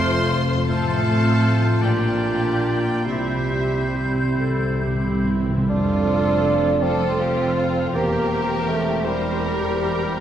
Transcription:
Already playing: F1 F2 C3 A3 C4 F4 A4 C5 F5 C6 F6
0.14 A4
0.31 F4
0.49 A3
0.67 A1 A2 A3 C4 F4 A4 C5 A5 F6
0.86 F3
1.05 A3 C4 F4
1.24 C4
1.62 A4
1.82 A#1 A#2 A#3 D4 F4 G4 D5 G5 G6
1.91 A5
1.99 F3 G5
2.08 A5
2.18 G5
2.22 D4 F4 A5
2.35 G5
2.42 F4 A5
2.53 G5
2.60 A5
2.70 G5
2.83 D5
3.04 C2 C3 G3 C4 E4 G4 C5 E5 G6
3.15 C3
3.24 C3 G3
3.43 C3
3.49 C4 E4
3.60 C3
3.69 C3 E4
3.79 C3
3.96 C3
4.05 C3
4.14 C3
4.23 C3
4.33 C3
4.38 C2 C3 A4 E5
4.50 C3
4.59 C3 G5
4.68 C3
4.77 C3
4.83 C3 C4 E4 G4 E5
4.95 C3
5.05 C3 C5
5.14 C3
5.24 C3
5.28 E4 G4
5.33 C3
5.41 C3
5.49 C3 C4
5.57 C3
5.69 F1 F2 D4 F4 A4 C5
6.07 C4
6.45 A4
6.83 C4 F4 A4 C5 F5
7.20 G4 A4
7.57 F4
7.94 E1 E2 A#3 G4 A#4 C5
8.30 C4
8.69 A3
9.04 G3 G4 A#4 C5 G5
9.44 A#4
9.82 G4 A#4

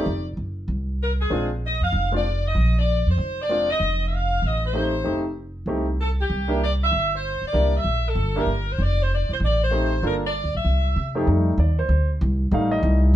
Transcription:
Already playing: D5
0.06 F1
0.37 F#1
0.68 C2
1.02 A#4
1.20 G#4
1.30 A#1 G#3 C4 D4 F4
1.64 D#5
1.81 F2 F5
1.92 F1
2.12 G#3 C4 D4 F4 D5
2.47 D#5
2.55 A#1
2.79 D5
3.07 F2 C5
3.18 F1
3.41 D5
3.49 G#3 C4 D4 F4
3.70 D#5
3.80 F1
4.07 E5
4.14 F5
4.42 A1 D#5
4.65 C5
4.73 A3 C4 D#4 G4
5.04 F1 A3 C4 D#4 G4
5.66 C2 A3 C4 D#4 G4
6.01 A4
6.20 G4
6.30 C2
6.48 A#3 D4 E4 G4
6.63 D5
6.83 E5
6.92 G1
7.15 C5
7.42 muted upright bass stroke
7.46 D5
7.53 C2 A#3 D4 E4 G4
7.76 E5
7.84 A#1
8.08 A4
8.15 G1
8.36 A#3 D4 E4 G4 A#4
8.46 G1
8.71 C5
8.79 F1 D5
9.02 C5
9.13 D5
9.29 E1 C5
9.40 A1 D5
9.63 C5
9.71 A3 C4 D#4 G4
10.02 G1 A#3 D4 F4 A4 A#4
10.26 D5
10.44 D2
10.54 A#1 E5
10.65 C2
10.96 C3
11.15 F2 A3 C4 D#4 G4
11.27 F2 G3 A3 D#4
11.58 D#2 D5
11.79 C5
11.89 D2
12.21 C2
12.51 A1 G3 A3 D#4 F5
12.72 D#5
12.83 C2

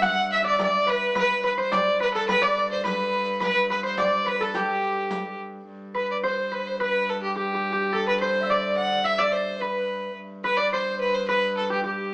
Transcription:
Already playing: G2 A4 B4 D5 E5
0.02 F#5, riq
0.31 E5, riq
0.42 D5 E5
0.58 D5, riq
0.63 D5
0.86 B4, riq
1.14 G2 B4, riq
1.43 B4, riq
1.58 C5
1.72 D5, riq
2.00 B4
2.13 A4
2.28 B4, riq
2.42 D5
2.57 riq
2.71 C5
2.84 B4, riq
3.40 B4, riq
3.70 B4, riq
3.83 C5
3.98 D5, riq
4.24 B4
4.39 A4
4.54 G4, riq
4.83 riq
5.11 riq
5.68 G2
5.94 B4
6.11 D5
6.23 C5
6.31 B4
6.39 C5
6.52 B4
6.65 C5
6.78 B4
7.09 A4
7.21 G4
7.36 G4
7.54 G4
7.72 G4
7.93 A4
8.06 B4
8.20 C5
8.41 E5
8.47 D5
8.77 F#5
9.02 E5
9.18 D5
9.32 C5
9.59 B4
10.16 G2
10.44 B4
10.57 D5
10.71 C5
11.00 B4
11.14 C5
11.27 B4
11.57 A4
11.70 G4
11.84 G4

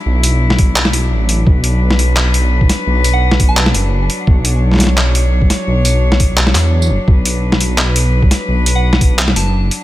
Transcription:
Already playing: F#3 D4 E4
0.06 B1
0.23 closed hi-hat, tambourine
0.50 snare
0.59 kick, closed hi-hat
0.76 clap
0.85 snare
0.93 closed hi-hat
1.11 A1
1.29 closed hi-hat
1.47 B1 B4, kick
1.64 closed hi-hat
1.91 snare
1.99 closed hi-hat
2.16 clap
2.34 closed hi-hat
2.61 kick
2.69 snare, closed hi-hat
2.87 B1
3.04 closed hi-hat, tambourine
3.13 F#5
3.31 snare
3.40 kick, closed hi-hat
3.49 A5
3.57 clap
3.66 snare
3.75 F#1, closed hi-hat
4.10 closed hi-hat
4.27 B1 C#5, kick
4.45 closed hi-hat
4.72 snare
4.74 snare
4.76 snare
4.79 snare, closed hi-hat
4.81 snare
4.84 snare
4.87 snare
4.97 clap
5.15 closed hi-hat
5.42 kick
5.50 snare, closed hi-hat
5.67 B1
5.85 closed hi-hat, tambourine
6.12 snare
6.20 kick, closed hi-hat
6.37 clap
6.47 snare
6.55 E2, clap, closed hi-hat
6.82 tambourine
6.90 F#1
7.08 B1 B4, kick
7.25 closed hi-hat
7.52 snare
7.61 closed hi-hat
7.78 clap
7.96 closed hi-hat
8.22 kick
8.31 snare, closed hi-hat
8.48 B1
8.66 closed hi-hat, tambourine
8.75 F#5
8.93 snare
9.01 kick, closed hi-hat
9.19 clap
9.28 snare
9.36 F#1 A5, closed hi-hat
9.71 closed hi-hat

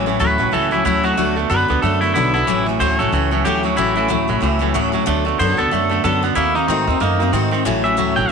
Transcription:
Already playing: A1
0.06 A2 E3 F#3 A3 C#4 F#4
0.20 D2 A2 E3 F#3 A3 C#4 F#4 B4
0.38 A1 A2 F#3 A3 C#4 F#4
0.52 C#2 A2 E3 F#3 A3 C#4 F#4 A4
0.71 A2 E3 F#3 A3 C#4 E4 F#4
0.85 D2 A2 E3 F#3 A3 C#4 E4 F#4
1.03 A2 F#3 A3 C#4 F#4
1.17 D2 D3 F#3 A3 B3 F#4 A4
1.36 D3 A3 B3 F#4 A4
1.50 F#2 D3 F#3 B3 F#4 A4 B4
1.68 D2 D3 B3 F#4 A4
1.82 F#2 D3 F#3 A3 B3 F#4 A4
2.01 D3 A3 E4 F#4 A4
2.05 B3
2.14 B1 D3 F#3 B3 E4 F#4 A4
2.34 D3 B3 E4 F#4 A4
2.47 A1 A2 E3 F#3 A3 C#4 F#4
2.66 A2 E3 F#3 A3 C#4 F#4
2.80 D2 A2 E3 F#3 A3 C#4 F#4 C5
2.99 A1 A2 F#3 A3 C#4 F#4 A4
3.12 C#2 A2 E3 F#3 A3 C#4 F#4
3.31 A2 E3 F#3 A3 C#4 F#4
3.45 D2 A2 E3 F#3 A3 C#4 F#4 G4
3.63 A2 F#3 A3 C#4 F#4
3.77 A1 A2 E3 F#3 A3 C#4 E4 F#4
3.95 A2 E3 F#3 A3 C#4 E4 F#4
4.08 D2 A2 E3 F#3 A3 C#4 F#4
4.28 A1 A2 F#3 A3 C#4 F#4
4.41 C#2 A2 E3 F#3 A3 C#4 F#4
4.59 A2 E3 F#3 A3 C#4 F#4
4.74 D2 A2 E3 F#3 A3 C#4 F#4
4.92 A2 F#3 A3 C#4 F#4
5.06 D2 D3 F#3 A3 B3 F#4 A4
5.25 D3 A3 B3 F#4 A4
5.39 F#2 D3 F#3 B3 F#4 A4 C5
5.57 D2 D3 B3 F#4 A4
5.71 F#2 D3 F#3 A3 B3 F#4 A4
5.89 D3 A3 B3 F#4 A4
6.04 F#2 D3 F#3 B3 F#4 A4
6.23 D3 B3 F#4 A4
6.35 D#2 D#3 A3 A#3 C4 D#4 E4 F#4
6.55 D#3 A#3 C4 D#4 F#4
6.68 G#2 D#3 A3 C4 D#4 F#4
6.87 D#2 D#3 C4 D#4 F#4
7.00 F#2 D#3 A3 A#3 C4 D#4 F#4
7.19 D#3 A#3 C4 D#4 F#4
7.33 G#2 D#3 A3 C4 D#4 F#4
7.51 D#3 C4 D#4 F#4
7.65 A1 A2 E3 F#3 A3 C#4 F#4
7.84 A2 E3 F#3 A3 C#4 F#4 E5
7.97 D2 A2 E3 F#3 A3 C#4 F#4
8.16 A1 A2 F#3 A3 C#4 F#4 G5
8.29 F#3

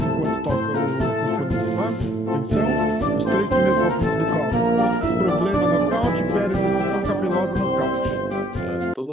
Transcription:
0.00 C2 A3 A4 A5
0.23 A3 C4 F4 A4 A5, snare
0.49 A2 C4 C5 C6, concert bass drum, snare
0.74 A3 A#3 C4 F4 A4 A#4 A#5, snare
0.87 snare
0.99 A2 A3 A4 A5, concert bass drum, snare
1.25 A3 C4 F4 A4, snare
1.37 F3 F4 F5
1.49 A2 F3 F4 F5, concert bass drum, snare
1.75 A3 C4 F4 A4
2.00 A2, concert bass drum, snare
2.26 A3 C4 F4 A4
2.50 D2 A3 A4 A5, concert bass drum, snare, crash
2.76 A3 D4 F4 A4, snare
2.88 snare
3.00 A1 D4 D5 D6, concert bass drum, snare
3.25 A3 C4 D4 F4 A4 C5 C6, snare
3.50 D2 C4 C5 C6, concert bass drum, snare
3.76 A3 D4 F4 A4, snare
3.88 A#3 A#4 A#5, snare
4.01 A1 A3 A4 A5, concert bass drum, snare
4.27 A3 D4 F4 A4, snare
4.51 A#1 A#3 A#4 A#5, concert bass drum, snare
4.77 G3 D4 G4 D5, snare
4.90 snare
5.02 A#1 E4 E5 E6, concert bass drum, snare
5.27 G3 D4 G4 D5 D6, snare
5.53 B1 D4 D5 D6, concert bass drum, snare
5.78 F3 F4 G#4 D5, snare
5.90 C4 C5 C6, snare
6.03 B1 E3 E4 E5, concert bass drum, snare
6.28 F3 F4 G#4 D5, snare
6.41 F3 F4 F5
6.53 C2 G3 G4 G5, concert bass drum, snare, crash
6.79 G3 C4 G4 E5, snare
6.92 snare
7.03 G1 D4 D5 D6, concert bass drum, snare
7.28 G3 C4 G4 C5 E5 C6, snare
7.53 C2 C4 C5 C6, concert bass drum, snare
7.80 G3 C4 G4 E5, snare
7.93 snare
8.04 G1, concert bass drum, snare
8.30 G3 C4 G4 E5 G5, snare
8.55 F2 F3 F4 F5, concert bass drum, snare
8.80 A3 C4 F4 F5, snare

